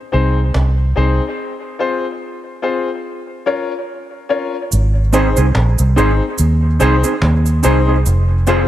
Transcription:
0.12 fingered electric bass C2, grand piano C4 D#4 G#4 C5, cajon slap
0.54 fingered electric bass C2, cajon bass, cajon slap
0.78 cajon slap
0.96 fingered electric bass C2, grand piano C4 D#4 G#4 C5, cajon slap
1.79 grand piano C4 F4 G#4 C5
2.62 grand piano C4 F4 G#4 C5
3.46 grand piano C#4 F4 A#4 C#5
4.29 grand piano C#4 F4 A#4 C#5
4.71 fingered electric bass G#1, cajon slap, cabasa
4.95 cajon slap
5.13 clean electric guitar C4 D#4 G#4 C5, grand piano C4 D#4 G#4 C5, cajon slap, cabasa
5.37 fingered electric bass C2, clean electric guitar C4 D#4 G#4 C5, cabasa
5.55 fingered electric bass A#1, cajon bass, cajon slap
5.78 fingered electric bass C2, cajon slap, cabasa
5.96 fingered electric bass G#1, grand piano C4 D#4 G#4 C5, clean electric guitar C4 D#4 G#4 C5, cajon slap, cabasa
6.21 cajon slap
6.38 fingered electric bass D#2, cajon slap, cabasa
6.62 cajon slap
6.79 fingered electric bass C2, clean electric guitar C4 D#4 G#4 C5, grand piano C4 D#4 G#4 C5, cajon slap, cabasa
7.03 clean electric guitar C4 D#4 G#4 C5, grand piano G#4 C5, cabasa
7.22 fingered electric bass D#2, cajon bass, cajon slap
7.45 cajon slap, cabasa
7.63 fingered electric bass C2, clean electric guitar C4 D#4 G#4 C5, grand piano C4 D#4 G#4 C5, cajon slap, cabasa
7.87 clean electric guitar C4 D#4 G#4 C5
8.05 fingered electric bass F1, cajon slap, cabasa
8.29 cajon slap
8.47 grand piano C4 F4 G#4 C5, clean electric guitar C4 F4 G#4 C5, cajon slap, cabasa

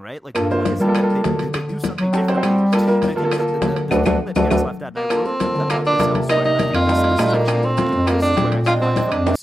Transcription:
0.34 bass clarinet G2, grand piano A#3 F4 A4, high bongo, high conga, high timbale, claves, maracas
0.50 grand piano A#3 F4 C5, high bongo, high conga, maracas
0.65 high bongo, high conga, high timbale, maracas
0.79 bass clarinet G3, grand piano A#3 F4 A4, high bongo, high conga, maracas
0.87 grand piano A#3 F4 A4
0.95 high bongo, high conga, high timbale, claves, maracas
1.02 grand piano A#3 F4 A4
1.10 high conga, maracas
1.24 bass clarinet D3, high bongo, low bongo, high conga, high timbale, low timbale, maracas
1.39 high bongo, high timbale, maracas
1.54 high bongo, high conga, high timbale, claves, maracas
1.69 high bongo, high conga, maracas
1.84 high bongo, high conga, high timbale, maracas
1.98 bass clarinet F#3, high conga, high timbale, claves, maracas
2.13 grand piano C4 F#4 A4, high bongo, high conga, maracas
2.28 grand piano C4 F#4 C5, high bongo, high conga, high timbale, maracas
2.36 grand piano C4 F#4 C5
2.43 bass clarinet G3, high bongo, low bongo, high conga, high timbale, claves, maracas
2.58 high bongo, high conga, maracas
2.72 grand piano A#3 F4 A4, high bongo, high conga, high timbale, claves, maracas
2.87 grand piano A#3 F4 A#4, high bongo, high conga, maracas
3.02 high bongo, high conga, high timbale, maracas
3.16 bass clarinet D3, grand piano A#3 F4 A4, high bongo, high conga, maracas
3.24 grand piano A#3 F4 A4
3.32 high bongo, high conga, high timbale, claves, maracas
3.38 grand piano A#3 F4 A4
3.48 high conga, maracas
3.62 bass clarinet D3, high bongo, low bongo, high conga, high timbale, low timbale, maracas
3.77 high bongo, high timbale, maracas
3.91 bass clarinet D2, grand piano D4 F#4 A4, low bongo, high conga, high timbale, claves, maracas
4.06 bass clarinet D2, grand piano D4 F#4 A4, low bongo, high conga, high timbale, claves, maracas
4.35 bass clarinet D2, grand piano D4 F#4 A4, low bongo, high conga, high timbale, claves, maracas
4.50 bass clarinet D2, grand piano D4 F#4 A4, low bongo, high conga, high timbale, claves, maracas
4.96 tenor saxophone A#3
5.09 grand piano A#3 F4 A4, high bongo, high conga, high timbale, claves, maracas
5.25 tenor saxophone C4, high bongo, high conga, maracas
5.40 grand piano A#3 F4 A4, high bongo, high conga, high timbale, maracas
5.54 bass clarinet D3, high bongo, high conga, maracas
5.69 grand piano A#3 F4 A4, tenor saxophone A#3, high bongo, high conga, high timbale, claves, maracas
5.84 tenor saxophone D4, high conga, maracas
5.99 bass clarinet C3, grand piano A#3 F4 A4, high bongo, low bongo, high conga, high timbale, maracas
6.14 high bongo, high conga, high timbale, maracas
6.29 grand piano A#3 D4 D#4, tenor saxophone D#4, high bongo, high conga, high timbale, claves, maracas
6.44 tenor saxophone D#4, high bongo, high conga, maracas
6.59 grand piano A#3 D4 D#4, high bongo, high conga, high timbale, maracas
6.73 bass clarinet F2, tenor saxophone F4, high conga, high timbale, claves, maracas
6.89 grand piano G3 A3 D4 D#4, high bongo, high conga, maracas
7.04 high bongo, high conga, high timbale, maracas
7.18 bass clarinet A#2, grand piano G3 A3 D4 D#4, high bongo, low bongo, high conga, high timbale, low timbale, claves, maracas
7.34 tenor saxophone A#3, high bongo, high conga, maracas
7.47 grand piano A3 C4 D4, high bongo, high conga, high timbale, claves, maracas
7.63 tenor saxophone C4, high bongo, high conga, maracas
7.77 grand piano A3 C4 F4, high bongo, high conga, high timbale, maracas
7.92 bass clarinet F2, high bongo, high conga, maracas
8.06 grand piano A3 C4 F4, tenor saxophone A#3, high bongo, high conga, high timbale, claves, maracas
8.23 tenor saxophone D4, high conga, maracas
8.36 bass clarinet A#2, grand piano A3 C4 D4, high bongo, low bongo, high conga, high timbale, maracas
8.52 high bongo, high timbale, maracas
8.67 grand piano G#3 C4 D4, tenor saxophone F4, high bongo, high conga, high timbale, claves, maracas
8.82 tenor saxophone C4, high bongo, high conga, maracas
8.96 grand piano G#3 C4 D4, high bongo, high conga, high timbale, maracas
9.11 bass clarinet F2, tenor saxophone D4, high conga, high timbale, claves, maracas
9.26 grand piano G#3 C4 D4, high bongo, high conga, high timbale, maracas

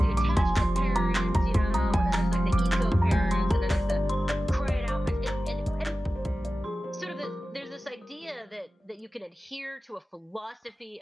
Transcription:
Already playing: 808-style bass A#1, clean electric guitar G2 D3 G3, glass harmonica A#3 D4 G4 D5, synth bell A#5, felt piano C6
0.17 clean electric guitar D3, felt piano D6, closed hi-hat
0.37 808-style bass F1, clean electric guitar F3, glass harmonica C4 F4 G4 C5, felt piano G#5, synth bell C6, kick, closed hi-hat
0.56 808-style bass F1, clean electric guitar F3, felt piano C6, kick, clap, open hi-hat
0.76 clean electric guitar G3, felt piano C6, closed hi-hat
0.95 clean electric guitar F3, felt piano A#5, synth bell D6, closed hi-hat
1.15 clean electric guitar F3, felt piano C6, clap, closed hi-hat
1.35 808-style bass F1, clean electric guitar F3, felt piano A#5, kick, closed hi-hat
1.54 808-style bass F1, clean electric guitar G#3, felt piano C6, kick, closed hi-hat
1.74 808-style bass C2, clean electric guitar G3, felt piano A#5, synth bell D#6, closed hi-hat
1.84 808-style bass F1
1.94 808-style bass F1, clean electric guitar F3, felt piano G#5, kick, closed hi-hat
2.13 clean electric guitar F3, felt piano A#5, synth bell F6, clap, open hi-hat
2.33 clean electric guitar G3, felt piano C6, closed hi-hat
2.52 808-style bass F1, clean electric guitar F3, felt piano D6, closed hi-hat
2.59 closed hi-hat
2.66 closed hi-hat
2.72 clean electric guitar F3, felt piano C6, clap, closed hi-hat
2.82 closed hi-hat
2.92 808-style bass F2, clean electric guitar F3, kick
3.02 felt piano A#5
3.11 808-style bass F1, clean electric guitar G#3, felt piano G#5, synth bell G6, kick, closed hi-hat
3.31 clean electric guitar G3, synth bell C6, closed hi-hat
3.50 808-style bass G1, clean electric guitar G2, glass harmonica A#3 D4 G4 D5, felt piano A#4, synth bell A#5, kick, closed hi-hat
3.70 808-style bass G1, clean electric guitar G2, felt piano D5, kick, clap, open hi-hat
3.90 clean electric guitar D3, felt piano D5, closed hi-hat
4.09 clean electric guitar G2, felt piano C5, synth bell C6, closed hi-hat
4.29 clean electric guitar G2, felt piano D5, clap, closed hi-hat
4.48 808-style bass G1, clean electric guitar G2, felt piano C5, kick, closed hi-hat
4.68 808-style bass G1, clean electric guitar G3, felt piano D5, kick, closed hi-hat
4.88 clean electric guitar D3, felt piano C5, synth bell D6, closed hi-hat
5.07 808-style bass G1, clean electric guitar G2, felt piano A#4, kick, closed hi-hat
5.27 clean electric guitar G2, felt piano C5, synth bell A#5, clap, closed hi-hat
5.46 clean electric guitar D3, felt piano D5, closed hi-hat
5.66 808-style bass G1, clean electric guitar G2, felt piano D#5, closed hi-hat
5.86 clean electric guitar G2, felt piano D5, clap, closed hi-hat
6.05 808-style bass G1, clean electric guitar G2, kick
6.15 felt piano C5
6.25 808-style bass A#1, clean electric guitar G3, kick, closed hi-hat
6.45 clean electric guitar D3, felt piano D5, closed hi-hat
6.64 clean electric guitar F3, glass harmonica C4 F4 C5, felt piano G#4, synth bell C6
6.84 clean electric guitar F3, felt piano C5
7.03 clean electric guitar G3, felt piano C5
7.23 clean electric guitar F3, felt piano A#4, synth bell D6
7.43 clean electric guitar F3, felt piano C5
7.62 clean electric guitar F3, felt piano A#4
7.82 clean electric guitar G#3, felt piano C5
8.01 clean electric guitar G3, felt piano A#4, synth bell D#6
8.21 clean electric guitar F3, felt piano G#4
8.41 clean electric guitar F3, felt piano A#4, synth bell F6
8.60 clean electric guitar G3, felt piano C5
8.80 clean electric guitar F3, felt piano D5
8.99 clean electric guitar F3, felt piano C5
9.19 clean electric guitar F3
9.29 felt piano A#4
9.39 clean electric guitar G#3, felt piano G#4, synth bell G6
9.58 clean electric guitar G3, synth bell C6

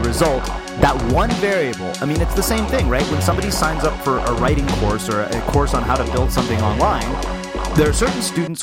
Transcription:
Already playing: detuned saw bass C#2, supersaw synth F#3 C#4 C#5 F#5, sub drop
0.04 closed hi-hat
0.15 wobble bass F#1
0.25 open hi-hat
0.47 closed hi-hat
0.68 closed hi-hat
0.78 wobble bass G1
0.89 closed hi-hat
0.99 detuned saw bass E1, closed hi-hat
1.10 kick, closed hi-hat
1.31 snare, clap, closed hi-hat
1.52 closed hi-hat
1.73 closed hi-hat
1.94 open hi-hat
2.15 wobble bass F#1, kick, closed hi-hat
2.37 closed hi-hat
2.47 wobble bass C#2
2.58 closed hi-hat
2.69 closed hi-hat
2.79 kick, closed hi-hat
3.00 snare, clap, closed hi-hat
3.11 wobble bass F#2
3.21 closed hi-hat
3.32 detuned saw bass C#2
3.42 closed hi-hat
3.53 wobble bass F#1
3.63 open hi-hat
3.84 closed hi-hat
4.06 closed hi-hat
4.16 wobble bass G1
4.27 closed hi-hat
4.37 detuned saw bass E1, closed hi-hat
4.48 kick, closed hi-hat
4.59 closed hi-hat
4.69 detuned saw bass G1, snare, clap, closed hi-hat
4.90 closed hi-hat
5.11 closed hi-hat
5.32 wobble bass F#1, open hi-hat
5.54 wobble bass F#1, supersaw synth B5, kick, closed hi-hat
5.75 closed hi-hat
5.85 wobble bass C#2
5.96 closed hi-hat
6.07 closed hi-hat
6.17 kick, closed hi-hat
6.38 snare, clap, closed hi-hat
6.49 wobble bass F#2
6.59 closed hi-hat
6.70 detuned saw bass C#2
6.80 closed hi-hat
6.91 wobble bass F#1
7.01 open hi-hat
7.23 closed hi-hat
7.44 closed hi-hat
7.54 wobble bass G1
7.65 closed hi-hat
7.76 detuned saw bass E1, closed hi-hat
7.86 kick, closed hi-hat
8.07 snare, clap, closed hi-hat
8.28 closed hi-hat

